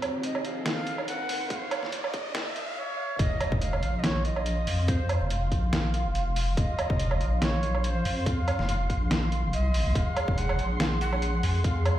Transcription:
0.00 2.73 C4 medium
0.00 2.74 D#4 medium
0.00 2.73 C5 medium
0.00 closed hi-hat medium
0.00 riser medium
0.00 low woodblock medium
0.14 0.46 F1 medium
0.23 0.46 D#5 medium
0.23 closed hi-hat medium
0.35 low woodblock medium
0.45 1.28 A#1 medium
0.45 0.65 F5 loud
0.45 closed hi-hat medium
0.66 1.05 F5 loud
0.66 snare loud
0.66 closed hi-hat medium
0.87 closed hi-hat medium
0.98 low woodblock medium
1.08 1.47 F#5 loud
1.08 closed hi-hat medium
1.29 1.81 F2 loud
1.29 open hi-hat medium
1.50 1.55 F#5 medium
1.50 kick loud
1.50 closed hi-hat medium
1.54 1.90 F5 loud
1.71 closed hi-hat medium
1.71 low woodblock medium
1.83 2.15 F1 loud
1.83 snare soft
1.92 closed hi-hat medium
2.04 low woodblock medium
2.14 2.69 A#1 medium
2.14 kick loud
2.14 closed hi-hat medium
2.35 snare loud
2.35 closed hi-hat medium
2.56 closed hi-hat medium
2.67 2.77 F1 loud
2.77 3.21 C#5 loud
3.19 3.30 F1 loud
3.19 11.99 F3 medium
3.19 3.63 D#5 loud
3.19 9.94 F5 loud
3.19 11.99 C6 medium
3.19 kick loud
3.19 closed hi-hat medium
3.19 impact medium
3.41 closed hi-hat medium
3.41 low woodblock medium
3.52 3.84 F1 medium
3.52 kick loud
3.61 4.00 F5 loud
3.61 closed hi-hat medium
3.73 low woodblock medium
3.83 4.66 A#1 medium
3.83 closed hi-hat medium
3.99 4.05 D#5 medium
4.03 4.26 C#5 loud
4.03 snare loud
4.03 closed hi-hat medium
4.24 4.89 D#5 loud
4.24 closed hi-hat medium
4.36 low woodblock medium
4.46 closed hi-hat medium
4.67 5.20 F2 loud
4.67 open hi-hat loud
4.88 5.30 C5 medium
4.88 kick loud
4.88 closed hi-hat medium
5.09 closed hi-hat medium
5.09 low woodblock medium
5.21 5.53 F1 medium
5.30 closed hi-hat medium
5.52 6.07 A#1 medium
5.52 kick medium
5.52 closed hi-hat medium
5.73 snare loud
5.73 closed hi-hat medium
5.94 closed hi-hat medium
6.05 6.56 F1 loud
6.15 closed hi-hat medium
6.36 open hi-hat medium
6.57 6.68 F1 loud
6.57 7.38 D#5 loud
6.57 kick loud
6.57 closed hi-hat medium
6.79 closed hi-hat medium
6.79 low woodblock medium
6.90 7.22 F1 medium
6.90 kick loud
7.00 closed hi-hat medium
7.11 low woodblock medium
7.21 8.04 A#1 medium
7.21 closed hi-hat medium
7.42 7.81 C#5 loud
7.42 snare loud
7.42 closed hi-hat medium
7.63 closed hi-hat medium
7.75 low woodblock medium
7.84 7.90 C#5 medium
7.84 closed hi-hat medium
7.89 8.28 C5 loud
8.05 8.58 F2 loud
8.05 open hi-hat medium
8.26 9.11 F5 loud
8.26 kick loud
8.26 closed hi-hat medium
8.48 closed hi-hat medium
8.48 low woodblock medium
8.59 8.91 F1 medium
8.59 snare soft
8.69 closed hi-hat medium
8.90 9.45 A#1 medium
8.90 kick medium
8.90 closed hi-hat medium
9.11 snare loud
9.11 closed hi-hat medium
9.32 closed hi-hat medium
9.44 9.55 F1 loud
9.53 9.76 C2 loud
9.53 9.97 D#5 loud
9.53 closed hi-hat medium
9.74 9.85 G#1 medium
9.74 open hi-hat medium
9.86 9.95 C2 loud
9.95 10.06 F1 loud
9.95 11.99 G#4 loud
9.95 10.39 F5 loud
9.95 kick loud
9.95 closed hi-hat medium
10.17 closed hi-hat medium
10.17 low woodblock medium
10.28 10.60 F1 medium
10.28 kick loud
10.38 10.79 F#5 loud
10.38 closed hi-hat medium
10.49 low woodblock medium
10.59 11.42 A#1 medium
10.59 closed hi-hat medium
10.80 10.86 F5 loud
10.80 snare loud
10.80 closed hi-hat medium
11.01 11.66 F#5 loud
11.01 closed hi-hat medium
11.13 low woodblock medium
11.22 closed hi-hat medium
11.43 11.96 F2 loud
11.43 open hi-hat medium
11.64 11.99 F5 loud
11.64 kick loud
11.64 closed hi-hat medium
11.86 closed hi-hat medium
11.86 low woodblock medium

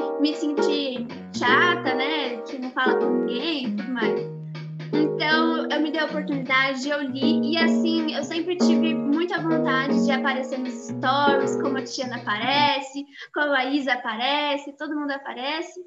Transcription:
0.00 0.53 C#4 medium
0.00 0.53 D#4 soft
0.00 0.53 G4 medium
0.00 0.53 A#4 medium
0.32 closed hi-hat medium
0.57 0.70 G#3 medium
0.57 0.70 C#4 medium
0.57 0.70 F#4 medium
0.57 0.70 A#4 medium
0.57 closed hi-hat soft
0.71 closed hi-hat soft
0.96 1.09 D#2 loud
1.09 1.34 F#2 medium
1.09 closed hi-hat medium
1.34 1.47 A#2 medium
1.47 1.84 B2 medium
1.47 1.70 G#3 medium
1.47 1.70 C#4 medium
1.47 1.70 F#4 soft
1.47 1.71 A#4 medium
1.47 closed hi-hat medium
1.86 2.44 C#4 medium
1.86 2.44 D#4 medium
1.86 2.45 G4 medium
1.86 2.45 A#4 medium
1.86 closed hi-hat soft
2.24 closed hi-hat medium
2.49 closed hi-hat soft
2.62 closed hi-hat soft
2.86 3.36 G#3 medium
2.86 3.37 C#4 medium
2.86 3.37 F#4 medium
2.86 3.37 A#4 medium
3.00 3.23 F#3 medium
3.00 3.23 B3 soft
3.00 3.23 E4 soft
3.00 3.24 G#4 medium
3.00 closed hi-hat soft
3.39 closed hi-hat soft
3.63 3.79 G#3 medium
3.63 closed hi-hat soft
3.78 4.02 F#3 medium
3.78 closed hi-hat soft
4.01 4.16 E3 medium
4.01 4.14 G#3 medium
4.01 4.15 C#4 soft
4.01 4.15 F#4 medium
4.01 4.15 A#4 medium
4.01 closed hi-hat soft
4.16 5.27 D#3 medium
4.16 closed hi-hat soft
4.55 closed hi-hat soft
4.79 closed hi-hat soft
4.93 5.15 G#3 soft
4.93 5.15 C#4 soft
4.93 5.15 F#4 soft
4.93 5.16 A#4 medium
4.93 closed hi-hat medium
5.31 6.37 B3 soft
5.31 6.38 E4 soft
5.31 6.38 A#4 soft
5.31 6.38 C#5 medium
5.31 closed hi-hat soft
5.70 closed hi-hat soft
5.94 closed hi-hat soft
6.08 6.32 F#3 medium
6.08 closed hi-hat soft
6.32 6.45 E3 medium
6.32 closed hi-hat soft
6.45 6.61 D#3 medium
6.45 closed hi-hat soft
6.83 closed hi-hat soft
7.09 7.57 B2 medium
7.21 7.44 A#3 medium
7.21 7.44 D#4 soft
7.21 7.44 G#4 soft
7.21 7.44 B4 medium
7.21 closed hi-hat medium
7.59 7.85 C#3 medium
7.59 8.18 A#3 soft
7.59 8.18 D#4 soft
7.59 8.18 G#4 soft
7.59 8.18 C#5 medium
7.59 closed hi-hat soft
7.97 closed hi-hat soft
8.22 8.71 C#3 medium
8.36 closed hi-hat soft
8.60 9.09 A#3 medium
8.60 9.09 D#4 medium
8.60 9.10 G#4 medium
8.60 9.10 C#5 medium
8.74 8.99 D#3 medium
8.74 closed hi-hat soft
9.12 closed hi-hat medium
9.37 9.85 D#3 medium
9.37 closed hi-hat soft
9.49 9.72 B3 medium
9.49 9.72 E4 soft
9.49 9.73 A#4 soft
9.49 9.73 D#5 medium
9.49 closed hi-hat soft
9.88 10.04 F#3 medium
9.88 10.94 A#3 medium
9.88 10.95 D#4 soft
9.88 10.95 G#4 medium
9.88 10.95 C#5 medium
9.88 closed hi-hat soft
10.26 closed hi-hat medium
10.52 closed hi-hat soft
10.65 closed hi-hat soft
10.89 11.24 B2 medium
11.03 closed hi-hat soft
11.27 11.41 C#3 loud
11.27 11.76 G#3 medium
11.27 11.76 C#4 medium
11.27 11.77 F#4 medium
11.27 11.77 A#4 medium
11.40 11.79 B2 medium
11.40 closed hi-hat soft
11.64 closed hi-hat soft
11.78 closed hi-hat soft
12.03 12.39 B2 medium
12.16 closed hi-hat soft
12.41 12.55 C#3 loud
12.54 12.68 B2 medium
12.54 closed hi-hat medium

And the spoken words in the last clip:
me sentir chata, né? Que não fala com ninguém e tudo mais. Então, eu me dei a oportunidade, eu li, e assim, eu sempre tive muita vontade de aparecer nos stories, como a Tiana aparece, como a Isa aparece, todo mundo aparece.